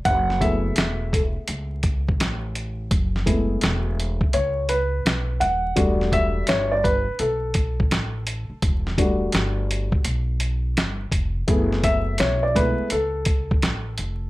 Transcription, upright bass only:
X:1
M:4/4
L:1/16
Q:"Swing 16ths" 1/4=84
K:Edor
V:1 name="Upright bass" clef=bass
F,,,4 E,,,3 z C,,4 A,,,4 | F,,,4 E,,,3 z C,,4 B,,,2 ^D,,,2 | E,,,4 G,,,3 z B,,,4 A,,,3 z | E,,,4 G,,,3 z B,,,4 G,,,2 ^E,,,2 |
F,,,4 B,,,3 z C,,4 A,,,2 ^E,,,2 |]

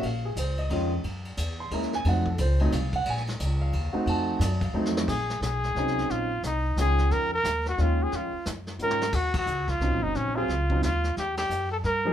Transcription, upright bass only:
X:1
M:3/4
L:1/8
Q:"Swing" 1/4=178
K:Bbm
V:1 name="Upright bass" clef=bass
B,,,2 D,,2 F,,2 | G,,2 _F,,2 E,,2 | F,,2 D,,2 C,,2 | B,,,2 D,,2 E,, z |
F,,2 G,,2 F,,2 | B,,,2 _C,,2 =C,,2 | B,,,2 C,,2 D,,2 | F,,2 E,,2 E,,2 |
F,, z G,,2 A,,2 | E,,2 D,,2 (3C,, B,,, G,,, | B,,,2 D,,2 E,,2 | =E,,2 G,,2 =G,,2 |]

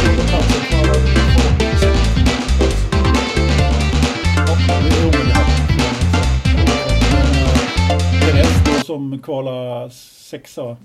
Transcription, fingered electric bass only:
X:1
M:4/4
L:1/16
Q:"Swing 16ths" 1/4=136
K:Ddor
V:1 name="Fingered electric bass" clef=bass
E,,, A,,,2 A,,, z2 C,,8 z2 | z A,,,2 A,,, z2 C,,2 G,,, z4 z D,,2- | D,, D,,2 D,, z2 F,,8 z2 | z D,,2 D,, z2 F,,2 C,, z4 z A,,,2- |
A,,, D,,2 D,, z2 F,,8 z2 |]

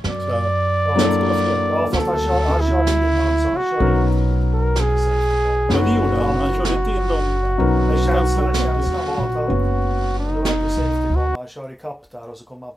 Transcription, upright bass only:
X:1
M:4/4
L:1/8
Q:"Swing" 1/4=64
K:B
V:1 name="Upright bass" clef=bass
F,,4 =D,,3 z | B,,,4 F,,,4 | B,,,2- (3B,,, D,, A,,, F,,,2- (3F,,, B,,, =D,, |]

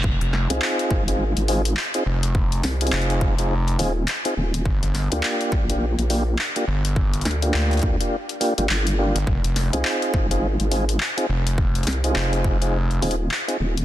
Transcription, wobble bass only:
X:1
M:4/4
L:1/16
Q:"Swing 16ths" 1/4=104
K:Fdor
V:1 name="Wobble bass" clef=bass
z3 C,, z2 A,,,3 A,,,3 z4 | z2 C,,2 z6 E,,,2 z2 E,,,2 | z3 D,, z2 B,,,3 B,,,3 z4 | z2 D,,2 z2 D,, z4 G,,, G,,,3 z |
z3 C,, z2 A,,,3 A,,,3 z4 | z2 C,,2 z6 E,,,2 z2 E,,,2 |]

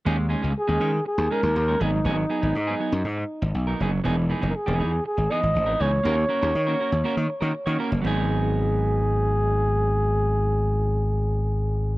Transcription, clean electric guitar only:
X:1
M:4/4
L:1/16
Q:1/4=120
K:G#m
V:1 name="Clean electric guitar"
[G,CDG]2 [G,CDG] [G,CDG] z [G,CDG] [G,CDG] z3 [G,CDG]2 z [G,CDA] [F,B,DG]2 | [F,B,DG]2 [F,B,DG] [F,B,DG] z [F,B,DG] [F,B,DG] z6 [F,B,DA] [F,B,DG]2 | [E,B,DG]2 [E,B,DG] [E,B,DG] z [E,B,DG] [E,B,DG] z3 [E,B,DG]2 z [E,B,DA] [E,B,DG]2 | [A,CFA]2 [A,CFA] [A,CFA] z [A,CFA] [A,CFA] z [A,CFA]2 z [A,CFA] z [A,CFc] [A,CFA]2 |
[F,B,DG]16- | [F,B,DG]16 |]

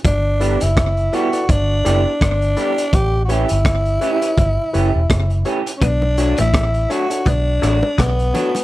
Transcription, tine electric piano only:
X:1
M:4/4
L:1/16
Q:"Swing 16ths" 1/4=83
K:Bm
V:1 name="Tine electric piano"
z2 [EABd] z3 [EABd] [EABd] z2 [EABd] z3 [EABd] z | z2 [EGBc] z3 [EGBc] [EGBc] z2 [EGBc] z3 [EGBc] z | z2 [DFAc] z3 [DFAc] [DFAc] z2 [DFAc] [Ac] z2 [DFAc] z |]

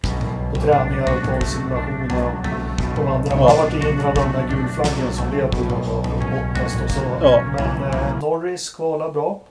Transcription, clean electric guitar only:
X:1
M:4/4
L:1/8
Q:1/4=88
K:Bm
V:1 name="Clean electric guitar"
B,,2 D F A, D F, A, | B,,2 D F A, D F, A, | B,,2 C F ^A, C E, A, |]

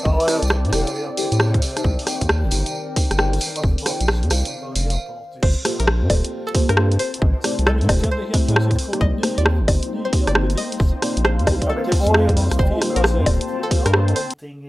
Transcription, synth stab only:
X:1
M:4/4
L:1/16
Q:"Swing 16ths" 1/4=134
K:Gm
V:1 name="Synth stab"
z2 [=EGAca] z3 [EGAcg] z3 [EGAcg]4 z [_EGBca]- | [EGBca]2 [EGBcg] z3 [EGBcg]4 [EGBcg] z [EGBcg] z3 | z2 [EFBcg] z3 [EFBcf] z8 z | z2 [B,FGAc] z3 [B,FGAc]4 [B,FGAc] z [B,FGAc] z3 |
z2 [A,C=EGd] z3 [A,CEGc] z3 [A,CEGc]4 z [B,C_EGd]- | [B,CEGd]2 [B,CEGc] z3 [B,CEGc]4 [B,CEGc] z [B,CEGc] z3 | z2 [B,CEFd] z3 [B,CEFc] z8 z | z2 [B,FGAc] z3 [B,FGAc]4 [B,FGAc] z [B,FGAc] z3 |]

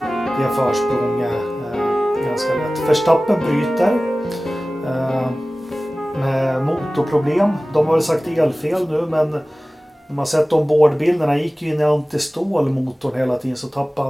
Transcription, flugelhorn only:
X:1
M:4/4
L:1/8
Q:1/4=143
K:Bbm
V:1 name="Flugelhorn"
F A6 z | A2 B c B =A2 B- | B6 z2 | z4 A C F A |
G E F =D E3 z | z4 (3G B e g f | e d c B =A2 z2 |]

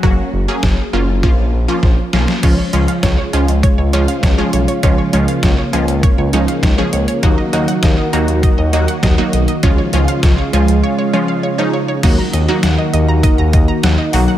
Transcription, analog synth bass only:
X:1
M:4/4
L:1/16
Q:1/4=100
K:Dbmix
V:1 name="Analog synth bass" clef=bass
G,,, z G,,, z G,,, z G,,, G,,, B,,, B,,, B,,, z B,,, z C,, z | D,, z D,, z D,, z D,, D,, z D,, D,, z D,, z C,, z | D,, z D,, z D,, z D,, D,, z D,, D,, z D,, z D,, z | E,, z E,, z E,, z E,, E,, z E,, E,, z E,, z C,, z |
D,, z D,, z D,, z D,, D,, z8 | E,, z E,, z E,, z E,, E,, z E,, E,, z E,, z C,, z |]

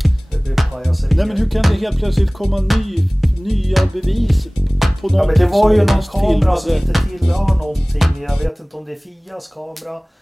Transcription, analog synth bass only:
X:1
M:4/4
L:1/16
Q:1/4=113
K:F#dor
V:1 name="Analog synth bass" clef=bass
E,,, z E,,, E,,, E,,, z E,, E,,, E,,, z E,,, E,,, E,, z E,,, E,,, | F,,, z F,,, F,,, F,,, z F,, F,,, F,,, z F,,, F,,, F,, z F,,, F,,, | F,,, z F,,, F,,, F,,, z F,, F,,, F,, z F,,, F,, F,,, z F,,, F,,, | E,,, z E,,, E,,, E,,, z E,, E,,, E,,, z E,,, E,,, E,, z E,,, E,,, |]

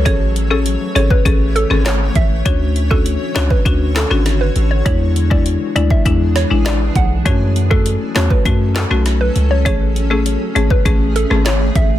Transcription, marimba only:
X:1
M:4/4
L:1/16
Q:1/4=100
K:A
V:1 name="Marimba"
[CGA] z2 [CGA] z2 [CGA] z [CGA]3 [CGA] z4 | [CDF] z2 [CDF] z2 [CDF] z [CDF]3 [CDF] z4 | [G,DE] z2 [G,DE] z2 [G,DE] z [G,DE]3 [G,DE] z4 | [A,CF] z2 [A,CF] z2 [A,CF] z [A,CF]3 [A,CF] z4 |
[A,CG] z2 [A,CG] z2 [A,CG] z [A,CG]3 [A,CG] z4 |]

